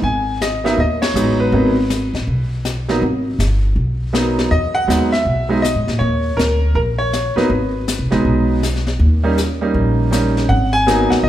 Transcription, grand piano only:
0.04 0.38 G#5 medium
0.42 0.63 D#5 medium
0.64 0.76 F#3 medium
0.64 0.77 A#3 medium
0.64 0.77 B3 medium
0.64 0.77 D#4 medium
0.64 0.78 E5 medium
0.80 1.01 D#5 medium
1.02 1.37 C#5 medium
1.15 1.52 F#3 medium
1.15 1.72 G#3 medium
1.15 1.52 B3 medium
1.15 1.52 D#4 medium
1.40 2.48 B4 medium
1.53 1.74 F#3 medium
1.53 1.74 A#3 soft
1.53 1.75 B3 soft
1.53 1.75 D#4 medium
2.88 3.01 F#3 medium
2.88 3.01 A#3 medium
2.88 3.01 B3 medium
2.88 3.01 D#4 medium
4.13 4.51 F#3 medium
4.13 4.51 A#3 soft
4.13 4.51 B3 medium
4.13 4.52 D#4 medium
4.51 4.76 D#5 medium
4.75 5.10 F#5 loud
4.87 5.10 F#3 medium
4.87 5.10 G#3 soft
4.87 5.10 B3 medium
4.87 5.10 D#4 medium
5.12 5.65 E5 medium
5.49 5.62 F#3 medium
5.49 5.62 G#3 soft
5.49 5.62 B3 medium
5.49 5.62 D#4 medium
5.62 5.98 D#5 medium
5.99 6.38 C#5 medium
6.37 6.74 A#4 medium
6.75 6.81 A#4 medium
6.98 7.34 C#5 medium
7.36 7.49 F#3 medium
7.36 7.49 A#3 medium
7.36 7.49 B3 medium
7.36 7.49 D#4 medium
7.36 8.82 B4 medium
8.11 8.59 F#3 medium
8.11 8.60 G#3 medium
8.11 8.60 B3 medium
8.11 8.60 D#4 medium
9.23 9.36 G3 medium
9.23 9.36 A#3 medium
9.23 9.36 C#4 medium
9.23 9.36 D#4 medium
9.61 10.09 G3 medium
9.61 10.09 A#3 medium
9.61 10.10 C#4 soft
9.61 10.10 D#4 medium
10.11 10.49 G3 medium
10.11 10.49 A#3 medium
10.11 10.49 C#4 medium
10.11 10.49 D#4 medium
10.49 10.74 F#5 medium
10.73 11.12 G#5 loud
10.87 11.29 F#3 medium
10.87 11.29 A#3 medium
10.87 11.29 B3 medium
10.87 11.29 D#4 medium
11.10 11.15 F#5 medium
11.23 11.29 D#5 medium

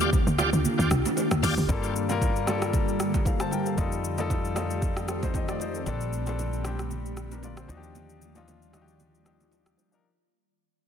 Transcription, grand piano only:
1.68 2.01 G3 medium
1.68 2.01 A#3 medium
1.68 2.01 F4 medium
1.68 2.02 A4 medium
2.09 2.40 G3 medium
2.09 2.40 A#3 medium
2.09 2.41 F4 medium
2.09 2.41 A#4 loud
2.46 2.90 G3 medium
2.46 2.90 A#3 medium
2.46 2.91 F4 medium
2.46 2.91 A4 loud
3.26 3.40 A4 medium
3.26 3.40 F5 medium
3.40 3.52 C5 medium
3.40 3.51 A5 medium
3.52 3.66 A#4 medium
3.52 3.66 G5 medium
3.67 3.78 A4 medium
3.67 3.91 F5 medium
3.77 4.09 G3 medium
3.77 4.10 D#4 medium
3.77 4.10 F4 medium
3.77 4.11 A4 medium
4.18 4.49 G3 medium
4.18 4.49 D#4 medium
4.18 4.50 F4 medium
4.18 4.50 A4 loud
4.55 4.98 G3 medium
4.55 4.99 D#4 medium
4.55 4.99 F4 medium
4.55 5.00 A4 medium
5.09 5.23 C4 medium
5.09 5.22 A4 medium
5.23 5.34 D#4 medium
5.23 5.34 C5 medium
5.35 5.49 G4 medium
5.35 5.48 D#5 medium
5.49 5.60 F4 medium
5.49 5.60 D5 medium
5.61 5.75 D#4 medium
5.61 5.74 C5 medium
5.76 5.85 C4 medium
5.76 5.87 A4 medium
5.86 6.18 G3 medium
5.86 6.18 C4 medium
5.86 6.19 D4 medium
5.86 6.19 A4 medium
6.26 6.57 G3 medium
6.26 6.58 C4 medium
6.26 6.58 D4 medium
6.26 6.59 A4 medium
6.64 7.07 G3 medium
6.64 7.08 C4 medium
6.64 7.08 D4 medium
6.64 7.08 G4 medium
7.32 7.43 D4 medium
7.32 7.43 A#4 medium
7.44 7.57 F4 medium
7.44 7.57 D5 medium
7.58 7.83 C5 medium
7.68 8.21 F3 medium
7.68 8.21 D4 medium
7.68 8.22 D#4 medium
7.68 7.77 F#4 medium
7.77 8.25 G4 loud
8.35 8.66 F3 medium
8.35 8.67 D4 medium
8.35 8.67 D#4 medium
8.35 8.67 F4 medium
8.73 9.16 F3 medium
8.73 9.16 D4 medium
8.73 9.17 D#4 medium
8.73 8.81 F#4 medium
8.81 9.20 G4 medium
9.25 9.78 F3 medium
9.25 9.78 D4 medium
9.25 9.78 D#4 medium
9.25 9.79 G4 medium
9.91 10.01 F3 medium
9.91 10.02 D4 medium
9.91 10.02 D#4 medium
9.91 10.02 A#4 medium

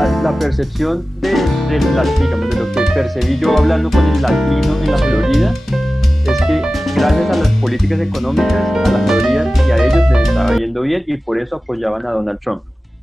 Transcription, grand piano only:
0.00 0.37 F3 medium
0.00 0.37 A3 medium
0.00 0.38 C4 medium
0.00 0.38 E4 medium
0.00 0.24 G4 medium
0.00 0.24 E5 medium
1.32 1.78 C2 medium
1.32 1.78 E3 soft
1.32 1.79 G3 medium
1.32 1.79 A#3 medium
1.32 1.79 D4 medium
1.81 2.01 E3 medium
1.81 2.01 G3 medium
1.81 2.01 A#3 medium
1.81 2.02 D4 medium
1.85 2.05 C5 medium
2.06 2.17 A4 medium
2.20 2.40 A#4 medium
2.42 2.53 B4 medium
2.56 2.76 C5 medium
2.77 2.88 D5 medium
2.90 3.42 D#5 medium
3.45 3.56 G3 medium
3.45 3.56 A3 soft
3.45 3.57 C4 medium
3.45 3.57 D#4 medium
3.45 3.79 A4 medium
3.93 4.13 G3 medium
3.93 4.13 A3 medium
3.93 4.13 C4 medium
3.93 4.13 D4 medium
4.28 5.26 G3 medium
4.28 5.26 A#3 medium
4.28 5.26 D4 medium
4.28 5.27 E4 medium
4.28 4.83 A#4 medium
4.88 4.99 C5 medium
5.02 5.22 D5 medium
5.23 5.55 C5 medium
5.73 6.24 C5 medium
6.28 6.40 D5 medium
6.42 6.62 E5 medium
6.63 6.95 D5 medium
6.96 7.42 G3 medium
6.96 7.42 A3 medium
6.96 7.42 C4 medium
6.96 7.42 D#4 medium
8.37 8.82 G3 medium
8.37 8.83 A3 medium
8.37 8.83 C4 medium
8.37 8.83 D#4 medium
8.54 8.73 A4 medium
8.75 8.86 A#4 medium
8.85 9.05 G3 medium
8.85 9.05 A3 medium
8.85 9.05 C4 medium
8.85 9.06 D#4 medium
8.85 9.08 C5 medium
9.09 9.21 D5 medium
9.24 9.43 D#5 loud
9.45 9.56 G4 medium
9.59 9.78 C5 medium
9.79 9.91 D#5 loud
9.93 10.13 E5 loud
10.15 10.26 D5 medium
10.28 10.48 C5 medium
10.49 10.58 A#4 medium

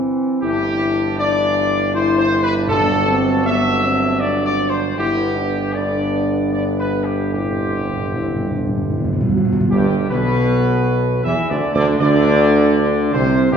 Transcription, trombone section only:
0.00 2.64 E3 medium
0.00 0.26 D4 medium
0.43 4.94 D4 loud
2.68 4.97 F#3 loud
4.98 5.72 D3 medium
4.98 5.72 B3 loud
5.76 6.50 D3 medium
5.76 6.50 B3 medium
6.53 7.29 D3 medium
6.53 7.29 B3 medium
7.34 9.34 D3 medium
7.34 9.38 C4 medium
9.72 10.07 G2 loud
10.09 11.20 B2 loud
11.24 11.48 E3 loud
11.50 11.73 D3 medium
11.75 11.99 D3 loud
12.00 13.10 D3 loud
13.14 13.52 C3 loud
13.51 13.56 G2 loud

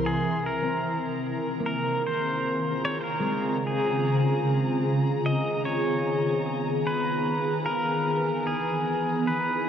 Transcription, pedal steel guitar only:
0.06 0.48 G#4 medium
0.46 1.65 A#4 medium
1.66 2.06 A#4 medium
2.07 2.85 C5 medium
2.85 3.00 C#5 loud
3.01 3.67 A#4 medium
3.01 3.04 C5 medium
3.67 4.83 G#4 medium
5.26 5.65 D#5 loud
5.65 6.42 C#5 medium
6.87 7.63 B4 medium
7.66 8.49 A#4 medium
8.47 9.29 G#4 medium
9.27 9.68 B4 medium

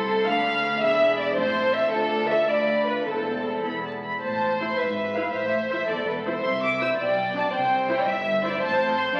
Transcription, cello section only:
0.00 0.27 C2 medium
0.28 0.83 D2 medium
0.83 1.38 E2 medium
1.37 1.93 A2 medium
1.92 2.48 D2 medium
2.49 3.06 D2 soft
3.07 3.64 E2 medium
3.65 4.03 E2 soft
4.23 4.69 A2 medium
4.79 5.24 G#2 medium
5.33 5.79 A2 medium
5.89 6.35 E2 medium
6.44 6.89 C3 medium
6.98 7.44 B2 medium
7.53 7.98 C3 medium
8.07 8.52 G2 medium
8.61 9.11 A2 medium
9.15 9.20 F2 medium

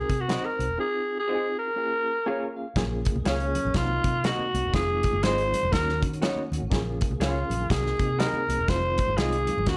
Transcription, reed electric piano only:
0.00 0.20 C4 medium
0.00 0.20 D#4 medium
0.00 0.20 F#4 medium
0.00 0.23 A#4 medium
0.28 0.69 C4 medium
0.28 0.36 D4 medium
0.28 0.69 F#4 medium
0.28 0.69 C5 medium
0.35 0.72 D#4 medium
0.78 1.18 C4 medium
0.78 1.19 D#4 medium
0.78 1.19 F4 medium
0.78 1.19 G#4 medium
1.27 1.68 C4 medium
1.27 1.68 D#4 medium
1.27 1.68 F4 medium
1.27 1.36 F#4 medium
1.35 1.71 G#4 medium
1.76 2.17 A#3 medium
1.76 2.17 C#4 medium
1.76 2.17 F4 medium
1.76 2.17 G#4 medium
2.26 2.66 A#3 medium
2.26 2.67 C#4 medium
2.26 2.67 F4 medium
2.26 2.67 G#4 medium
2.26 2.55 G#5 medium
2.57 2.75 F5 medium
2.76 3.16 A#3 medium
2.76 3.16 C#4 medium
2.76 3.17 F4 medium
2.76 3.17 G#4 medium
3.25 3.65 A#3 medium
3.25 3.65 C#4 medium
3.25 3.65 F4 medium
3.25 3.66 G#4 medium
3.74 4.16 F#3 medium
3.74 4.14 A#3 medium
3.74 4.15 C4 medium
3.74 4.15 D#4 medium
4.24 4.64 A#3 medium
4.24 4.64 C4 medium
4.24 4.65 D#4 medium
4.24 4.65 F#4 medium
4.73 5.13 G#3 medium
4.73 5.13 C4 medium
4.73 5.14 D#4 medium
4.73 5.14 F4 medium
5.23 5.63 G#3 medium
5.23 5.63 C4 medium
5.23 5.63 D#4 medium
5.23 5.63 F4 medium
5.71 6.12 A#3 medium
5.71 6.12 C#4 medium
5.71 6.12 D#4 medium
5.71 6.12 F#4 medium
6.21 6.61 A#3 medium
6.21 6.62 C#4 medium
6.21 6.62 D#4 medium
6.21 6.30 F4 medium
6.29 6.65 F#4 loud
6.70 7.10 A#3 medium
6.70 7.11 C#4 medium
6.70 7.11 F4 medium
6.70 7.11 G#4 medium
7.20 7.60 A#3 medium
7.20 7.60 C#4 medium
7.20 7.60 F4 medium
7.20 7.61 G#4 medium
7.70 8.10 A#3 medium
7.70 8.10 C4 medium
7.70 8.10 D#4 medium
7.70 8.10 F#4 medium
8.19 8.59 A#3 medium
8.19 8.59 C4 medium
8.19 8.59 D#4 medium
8.19 8.27 G4 medium
8.27 8.63 G#4 medium
8.68 9.08 G#3 medium
8.68 9.08 C4 medium
8.68 9.09 D#4 medium
8.68 9.09 F4 medium
9.18 9.25 G3 medium
9.18 9.58 C4 medium
9.18 9.58 D#4 medium
9.18 9.58 F4 medium
9.24 9.61 G#3 medium
9.67 9.77 A#3 medium
9.67 9.77 C#4 medium
9.67 9.77 D#4 medium
9.67 9.75 F4 medium

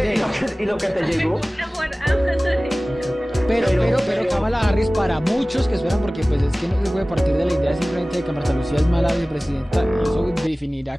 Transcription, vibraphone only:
0.02 0.93 B4 medium
2.09 2.54 C#5 loud
2.57 3.31 B4 medium
3.35 3.81 B4 medium
3.84 3.97 C#5 medium
4.63 5.09 A4 loud
5.11 6.03 B4 medium
7.17 7.64 C#5 loud
7.67 8.41 B4 medium
8.46 8.92 B4 medium
8.95 9.08 C#5 medium
9.73 10.20 A4 loud
10.23 10.47 B4 medium

